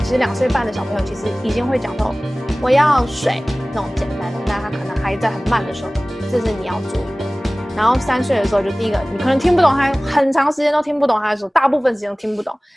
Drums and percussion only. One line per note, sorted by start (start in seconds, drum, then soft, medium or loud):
0.00 kick loud
0.00 closed hi-hat medium
0.13 closed hi-hat soft
0.26 open hi-hat medium
0.38 snare soft
0.38 closed hi-hat soft
0.50 kick loud
0.50 snare loud
0.63 closed hi-hat medium
0.74 open hi-hat medium
0.87 closed hi-hat soft
0.99 kick loud
0.99 closed hi-hat soft
1.11 closed hi-hat soft
1.24 open hi-hat medium
1.37 closed hi-hat soft
1.49 kick loud
1.49 snare loud
1.62 closed hi-hat soft
1.75 open hi-hat medium
1.87 closed hi-hat medium
1.99 kick loud
1.99 closed hi-hat medium
2.13 closed hi-hat soft
2.25 open hi-hat medium
2.38 closed hi-hat soft
2.49 kick loud
2.49 snare loud
2.63 closed hi-hat medium
2.74 open hi-hat medium
2.87 closed hi-hat soft
2.98 kick loud
2.98 closed hi-hat soft
3.12 closed hi-hat soft
3.23 open hi-hat medium
3.36 closed hi-hat soft
3.48 kick loud
3.48 snare loud
3.60 closed hi-hat soft
3.73 open hi-hat medium
3.85 closed hi-hat soft
3.97 kick loud
3.97 closed hi-hat medium
4.10 closed hi-hat soft
4.22 open hi-hat medium
4.34 closed hi-hat soft
4.47 kick loud
4.47 snare loud
4.60 closed hi-hat medium
4.72 open hi-hat medium
4.85 closed hi-hat soft
4.96 kick loud
4.96 closed hi-hat soft
5.08 closed hi-hat soft
5.21 open hi-hat medium
5.34 closed hi-hat soft
5.46 kick loud
5.46 snare loud
5.59 closed hi-hat soft
5.71 open hi-hat medium
5.83 closed hi-hat medium
5.95 kick loud
5.95 closed hi-hat medium
6.08 closed hi-hat soft
6.08 tambourine medium
6.20 open hi-hat medium
6.20 tambourine soft
6.34 snare soft
6.34 closed hi-hat soft
6.45 kick loud
6.45 snare loud
6.45 tambourine medium
6.58 closed hi-hat medium
6.70 open hi-hat medium
6.70 tambourine soft
6.83 closed hi-hat soft
6.83 tambourine soft
6.94 kick loud
6.94 closed hi-hat soft
6.94 tambourine medium
7.07 closed hi-hat soft
7.19 open hi-hat medium
7.19 tambourine medium
7.32 closed hi-hat soft
7.45 kick loud
7.45 snare medium
7.45 tambourine loud
7.57 closed hi-hat soft
7.69 open hi-hat medium
7.69 tambourine medium
7.82 closed hi-hat medium
7.82 tambourine soft
7.94 kick loud
7.94 closed hi-hat medium
8.07 closed hi-hat soft
8.07 tambourine medium
8.19 open hi-hat medium
8.19 tambourine soft
8.32 closed hi-hat soft
8.32 tambourine soft
8.44 kick loud
8.44 snare loud
8.44 tambourine medium
8.57 closed hi-hat medium
8.69 open hi-hat medium
8.69 tambourine soft
8.82 closed hi-hat soft
8.82 tambourine soft
8.94 kick loud
8.94 closed hi-hat soft
8.94 tambourine medium
9.06 closed hi-hat soft
9.18 open hi-hat medium
9.18 tambourine medium
9.31 closed hi-hat soft
9.31 tambourine soft
9.44 kick medium
9.44 snare loud
9.44 tambourine loud
9.57 closed hi-hat soft
9.69 open hi-hat medium
9.69 tambourine medium
9.82 closed hi-hat medium
9.82 tambourine soft
9.93 kick loud
9.93 closed hi-hat medium
10.06 closed hi-hat soft
10.06 tambourine medium